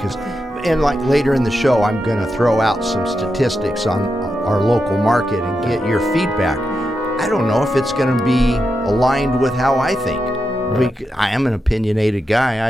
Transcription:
0.00 0.24 G#2 medium
0.00 0.97 B3 medium
0.00 0.14 G#4 medium
0.12 0.49 E4 medium
0.50 0.86 B2 medium
0.50 0.87 F#4 medium
0.87 1.25 B2 medium
0.87 1.25 G#4 medium
1.25 1.65 A#2 medium
1.25 1.98 A#3 medium
1.25 2.39 A#4 medium
1.64 2.00 G#2 medium
2.00 2.38 F#2 medium
2.00 2.75 D4 medium
2.38 2.76 F2 medium
2.38 2.74 D5 medium
2.74 3.51 F#2 medium
2.74 3.13 A#3 medium
2.74 3.24 D#5 medium
3.15 3.51 F#3 medium
3.51 3.89 G#2 medium
3.51 3.89 G#3 medium
3.51 4.24 D#5 medium
3.89 4.26 F#2 medium
3.89 4.26 A#3 medium
4.27 4.65 F2 medium
4.27 5.39 D4 medium
4.27 5.02 D5 medium
4.66 5.05 G#2 medium
5.03 5.41 G2 medium
5.03 5.79 D5 medium
5.40 5.78 F2 medium
5.40 5.78 F4 medium
5.79 6.54 G#2 medium
5.79 6.55 D#4 medium
5.79 6.15 B4 medium
5.79 6.55 B4 medium
6.18 6.55 G#4 medium
6.55 6.93 A#2 medium
6.55 7.31 D#4 medium
6.55 7.34 F#4 medium
6.55 6.93 A#4 medium
6.94 7.31 G#2 medium
6.94 7.32 B4 medium
7.31 7.69 E2 medium
7.31 7.81 C#4 medium
7.31 8.12 G#4 medium
7.31 8.47 C#5 medium
7.70 8.11 G#2 medium
8.09 8.48 F#2 medium
8.09 8.84 A#3 medium
8.09 8.88 A#4 medium
8.49 8.87 G#2 medium
8.49 8.91 E5 medium
8.87 10.91 B2 medium
8.87 9.67 B3 medium
8.87 10.91 F#4 medium
8.87 10.91 D#5 medium
9.67 10.07 B3 medium
10.08 10.50 G#3 medium
10.48 10.91 F#3 medium

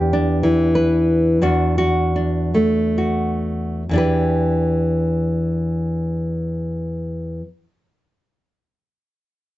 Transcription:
0.00 1.40 E2 medium
0.00 0.13 D4 medium
0.00 1.38 G4 soft
0.00 0.74 B4 medium
0.13 1.42 D4 medium
0.43 1.42 E3 medium
0.75 1.38 B4 soft
1.42 3.88 E2 medium
1.42 2.15 D4 medium
1.42 1.77 F#4 medium
1.78 2.97 F#4 medium
2.16 3.83 D4 soft
2.54 3.82 A3 soft
2.98 3.83 F#4 soft
3.89 7.39 E2 medium
3.89 7.41 E3 soft
3.93 7.43 D4 soft
3.93 7.46 G4 soft
3.98 7.48 B4 soft

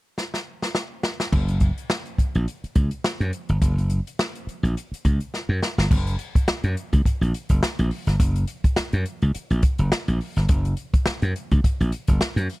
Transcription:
0.18 snare medium
0.34 snare soft
0.62 snare medium
0.75 snare medium
1.03 snare medium
1.20 snare medium
1.32 1.69 F#1 loud
1.32 kick medium
1.32 crash medium
1.48 closed hi-hat medium
1.60 kick medium
1.60 closed hi-hat medium
1.78 closed hi-hat medium
1.90 snare loud
2.05 closed hi-hat soft
2.18 muted slap bass stroke soft
2.18 kick medium
2.18 closed hi-hat medium
2.35 2.45 A#1 medium
2.35 closed hi-hat soft
2.48 closed hi-hat medium
2.64 muted slap bass stroke soft
2.64 closed hi-hat soft
2.75 2.89 C#2 medium
2.75 kick medium
2.75 closed hi-hat medium
2.91 closed hi-hat medium
3.04 snare loud
3.20 3.31 F#2 loud
3.20 closed hi-hat soft
3.33 closed hi-hat medium
3.49 3.60 G1 medium
3.49 closed hi-hat soft
3.62 3.99 F#1 loud
3.62 kick loud
3.62 closed hi-hat medium
3.78 closed hi-hat medium
3.90 closed hi-hat medium
4.07 closed hi-hat medium
4.19 snare loud
4.35 closed hi-hat soft
4.47 muted slap bass stroke soft
4.47 closed hi-hat medium
4.63 4.74 A#1 medium
4.63 closed hi-hat soft
4.77 closed hi-hat medium
4.92 muted slap bass stroke soft
4.92 closed hi-hat medium
5.05 5.18 C#2 medium
5.05 kick medium
5.05 closed hi-hat medium
5.20 closed hi-hat medium
5.34 snare medium
5.49 5.60 F#2 loud
5.62 snare medium
5.78 5.88 G1 medium
5.78 snare medium
5.91 6.15 F#1 loud
5.91 kick loud
5.91 crash loud
6.07 closed hi-hat medium
6.19 closed hi-hat medium
6.35 muted slap bass stroke soft
6.35 kick medium
6.35 closed hi-hat medium
6.48 muted slap bass stroke soft
6.48 snare loud
6.64 6.74 F#2 medium
6.64 closed hi-hat soft
6.77 closed hi-hat medium
6.93 7.03 C#2 medium
6.93 kick medium
6.93 closed hi-hat medium
7.05 kick medium
7.05 closed hi-hat medium
7.21 7.32 A#1 medium
7.21 closed hi-hat soft
7.34 closed hi-hat medium
7.49 7.60 F#1 medium
7.49 kick medium
7.49 closed hi-hat medium
7.63 muted slap bass stroke soft
7.63 snare loud
7.79 7.89 A#1 loud
7.79 closed hi-hat soft
7.91 open hi-hat medium
8.07 8.18 G1 medium
8.07 snare soft
8.07 closed hi-hat medium
8.20 8.44 F#1 medium
8.20 kick loud
8.20 closed hi-hat loud
8.36 closed hi-hat medium
8.47 closed hi-hat medium
8.64 muted slap bass stroke soft
8.64 kick medium
8.64 closed hi-hat medium
8.76 muted slap bass stroke soft
8.76 snare loud
8.93 9.04 F#2 medium
8.93 closed hi-hat soft
9.06 closed hi-hat medium
9.22 9.33 C#2 medium
9.22 closed hi-hat soft
9.35 muted slap bass stroke soft
9.35 closed hi-hat medium
9.50 9.61 A#1 medium
9.50 closed hi-hat soft
9.62 kick loud
9.62 closed hi-hat medium
9.78 9.89 F#1 medium
9.78 closed hi-hat medium
9.92 muted slap bass stroke medium
9.92 snare loud
10.08 10.18 A#1 loud
10.08 closed hi-hat soft
10.21 open hi-hat medium
10.36 10.47 G1 medium
10.36 snare soft
10.36 closed hi-hat medium
10.49 10.73 F#1 loud
10.49 kick loud
10.49 closed hi-hat medium
10.65 closed hi-hat medium
10.77 closed hi-hat medium
10.93 muted slap bass stroke soft
10.93 kick loud
10.93 closed hi-hat medium
11.06 muted slap bass stroke soft
11.06 snare loud
11.22 11.33 F#2 loud
11.22 closed hi-hat soft
11.36 closed hi-hat medium
11.51 11.62 C#2 medium
11.51 kick medium
11.51 closed hi-hat soft
11.64 kick medium
11.64 closed hi-hat medium
11.80 11.91 A#1 medium
11.80 closed hi-hat soft
11.92 closed hi-hat medium
12.07 12.19 F#1 medium
12.07 kick medium
12.07 closed hi-hat medium
12.21 snare loud
12.36 12.47 F#2 loud
12.36 closed hi-hat soft
12.49 open hi-hat medium

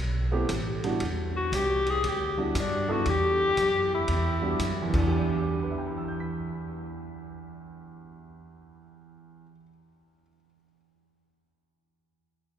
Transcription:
0.00 0.48 B1 medium
0.32 0.48 A3 medium
0.32 0.48 B3 medium
0.32 0.48 C4 medium
0.32 0.48 E4 medium
0.32 0.48 G4 medium
0.49 0.99 A1 medium
0.49 kick soft
0.49 hi-hat pedal medium
0.49 ride medium
0.84 1.00 G3 medium
0.84 1.00 B3 medium
0.84 1.00 D4 medium
0.84 1.00 E4 medium
0.84 1.00 F#4 medium
0.84 ride soft
1.00 1.51 E2 medium
1.00 kick soft
1.00 ride medium
1.36 1.57 F#4 medium
1.52 2.02 C2 loud
1.52 1.91 G4 medium
1.52 kick soft
1.52 hi-hat pedal medium
1.52 ride medium
1.86 2.09 G#4 loud
1.86 ride soft
2.04 2.54 D2 medium
2.04 kick soft
2.04 ride medium
2.08 2.40 G4 medium
2.37 2.53 G3 medium
2.37 2.53 B3 medium
2.37 2.53 D4 medium
2.37 2.54 E4 medium
2.37 2.54 F#4 medium
2.42 2.58 B3 medium
2.55 3.05 G2 loud
2.55 kick soft
2.55 hi-hat pedal medium
2.55 ride medium
2.59 2.93 D4 medium
2.88 3.04 G3 medium
2.88 3.04 B3 medium
2.88 3.05 D4 medium
2.88 3.05 E4 medium
2.88 3.11 F#4 medium
2.88 3.05 A4 medium
3.06 3.56 E2 medium
3.06 3.94 G4 loud
3.06 kick soft
3.06 ride medium
3.57 4.07 F#2 medium
3.57 kick soft
3.57 hi-hat pedal medium
3.57 ride medium
3.94 5.00 E4 medium
4.08 4.58 E2 medium
4.08 kick soft
4.08 ride medium
4.42 4.58 G3 medium
4.42 4.58 B3 medium
4.42 4.58 D4 medium
4.42 4.58 E4 medium
4.42 4.59 F#4 medium
4.59 4.93 F#2 loud
4.59 kick soft
4.59 hi-hat pedal medium
4.59 ride medium
4.82 9.43 E2 medium
4.89 9.50 E3 medium
4.93 9.50 E2 medium
4.93 9.55 D4 medium
4.93 kick medium
4.93 crash medium
5.01 9.62 E4 medium
5.07 9.68 G4 medium
5.63 10.20 B4 soft
5.70 10.27 E5 soft
5.78 10.35 G5 soft
5.87 10.44 B5 soft
5.98 10.55 E6 soft
6.08 10.65 G6 soft
6.20 10.77 B6 soft

